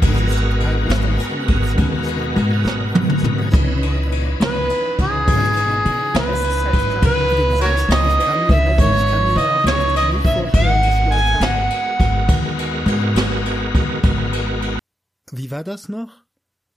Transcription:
0.02 0.86 G#1 medium
0.02 3.49 G#3 medium
0.02 3.49 B3 medium
0.02 3.49 F#4 medium
0.02 3.49 A#4 medium
0.02 kick loud
0.02 ride medium
0.32 ride medium
0.60 ride medium
0.90 1.17 G#1 medium
0.90 snare loud
0.90 ride medium
1.20 ride medium
1.48 1.75 G#1 medium
1.48 kick medium
1.48 ride medium
1.78 2.32 D#2 medium
1.78 kick loud
1.78 ride medium
2.08 ride medium
2.36 2.63 G#2 loud
2.36 ride medium
2.65 3.19 G#1 medium
2.65 snare medium
2.95 high tom medium
3.10 mid tom medium
3.23 3.50 G#2 medium
3.23 mid tom medium
3.52 4.37 C#2 medium
3.52 6.99 E3 medium
3.52 6.99 C#4 medium
3.52 6.99 D#4 medium
3.52 6.99 B4 medium
3.52 kick loud
3.52 ride medium
3.83 ride medium
4.12 ride medium
4.40 4.67 C#2 medium
4.40 4.96 B4 medium
4.40 snare loud
4.40 ride medium
4.70 ride medium
4.99 5.26 C#2 medium
4.99 6.13 G#4 medium
4.99 kick medium
4.99 ride medium
5.28 5.82 G#1 medium
5.28 kick loud
5.28 ride medium
5.56 ride medium
5.85 6.13 C#3 medium
5.85 ride medium
6.14 6.69 C#2 medium
6.14 7.00 B4 medium
6.14 snare loud
6.14 ride medium
6.44 ride medium
6.73 7.00 G#1 medium
6.73 kick medium
6.73 ride medium
7.02 7.86 C#2 medium
7.02 10.49 E3 medium
7.02 10.49 C#4 medium
7.02 10.49 D#4 medium
7.02 10.49 B4 medium
7.02 7.58 B4 medium
7.02 kick loud
7.02 ride medium
7.31 ride medium
7.61 7.69 F#4 medium
7.61 7.69 A#4 medium
7.61 7.93 C#5 medium
7.61 ride medium
7.89 8.16 C#2 medium
7.89 8.49 D#5 medium
7.89 snare loud
7.89 ride medium
8.20 ride medium
8.49 8.76 C#2 medium
8.49 8.77 E5 medium
8.49 kick medium
8.49 snare soft
8.49 ride medium
8.78 9.33 G#1 medium
8.78 9.39 C#5 medium
8.78 kick loud
8.78 ride medium
9.08 ride soft
9.36 9.63 C#3 medium
9.36 9.66 D#5 loud
9.36 ride medium
9.64 10.19 C#2 medium
9.64 9.93 C#5 medium
9.64 snare loud
9.64 ride medium
9.96 10.09 D#5 medium
9.96 ride medium
10.25 10.51 A#1 medium
10.25 10.39 E5 medium
10.25 kick medium
10.25 ride medium
10.52 11.37 G#1 medium
10.52 14.00 G#3 medium
10.52 14.00 B3 medium
10.52 14.00 F#4 medium
10.52 14.00 A#4 medium
10.52 11.15 F#5 loud
10.52 kick loud
10.52 ride medium
10.83 ride medium
11.12 11.42 G#5 loud
11.12 ride medium
11.40 11.67 G#1 medium
11.40 snare loud
11.40 ride medium
11.45 12.56 F#5 medium
11.70 ride medium
12.00 12.26 G#1 medium
12.00 kick medium
12.00 snare soft
12.00 ride medium
12.28 12.83 D#2 medium
12.28 kick loud
12.28 ride medium
12.59 ride medium
12.86 13.13 G#2 loud
12.86 ride medium
13.15 13.70 G#1 medium
13.15 snare medium
13.15 ride medium
13.45 ride medium
13.75 14.01 D#2 medium
13.75 kick medium
13.75 ride medium
14.03 14.79 G#1 medium
14.03 14.79 G#3 medium
14.03 14.79 B3 medium
14.03 14.79 F#4 medium
14.03 14.79 A#4 medium
14.03 kick loud
14.03 ride medium
14.33 ride medium
14.62 ride soft

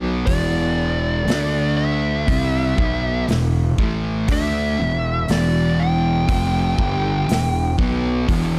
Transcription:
0.00 0.23 B1 medium
0.00 0.26 B2 medium
0.00 0.26 F#3 medium
0.00 0.26 B3 medium
0.26 1.23 E1 medium
0.26 1.26 E2 medium
0.26 1.26 B2 medium
0.26 1.26 E3 loud
0.26 1.73 D5 medium
0.26 kick loud
0.26 open hi-hat medium
1.27 2.24 D2 loud
1.27 2.27 D3 medium
1.27 2.28 A3 medium
1.27 2.28 D4 loud
1.27 snare loud
1.27 open hi-hat medium
1.77 3.24 E5 loud
2.28 2.75 C2 medium
2.28 2.77 C3 medium
2.28 2.77 G3 medium
2.28 2.78 C4 loud
2.28 kick loud
2.28 open hi-hat medium
2.78 3.25 B1 medium
2.78 3.27 B2 medium
2.78 3.27 F#3 medium
2.78 3.28 B3 loud
2.78 kick loud
3.28 3.75 E1 medium
3.28 3.69 E2 medium
3.28 3.70 B2 medium
3.28 snare loud
3.28 open hi-hat medium
3.78 4.25 A1 medium
3.78 4.28 A2 medium
3.78 4.28 E3 loud
3.78 4.28 A3 medium
3.78 kick loud
4.28 4.75 D2 loud
4.28 4.78 D3 medium
4.28 4.78 A3 loud
4.28 4.79 D4 loud
4.28 5.30 E5 medium
4.28 kick loud
4.28 open hi-hat medium
4.79 5.26 E1 medium
4.79 5.19 E2 medium
4.79 5.19 B2 medium
5.28 6.26 E1 loud
5.28 6.28 E2 loud
5.28 6.28 B2 medium
5.28 6.28 E3 loud
5.28 5.82 D5 medium
5.28 snare loud
5.28 open hi-hat medium
5.79 7.76 G5 loud
6.28 6.76 F1 medium
6.28 6.77 F2 medium
6.28 6.78 C3 loud
6.28 6.78 F3 loud
6.28 kick loud
6.28 open hi-hat medium
6.77 7.25 G1 medium
6.77 7.27 G2 medium
6.77 7.27 D3 loud
6.77 7.27 G3 loud
6.77 kick loud
7.28 7.76 E1 medium
7.28 7.69 E2 medium
7.28 7.69 B2 medium
7.28 snare loud
7.28 open hi-hat medium
7.78 8.25 B1 loud
7.78 8.26 B2 medium
7.78 8.28 F#3 medium
7.78 8.28 B3 loud
7.78 kick loud
8.28 8.59 E1 loud
8.28 8.59 E2 loud
8.28 8.59 B2 loud
8.28 8.59 E3 loud
8.28 kick loud
8.28 open hi-hat medium

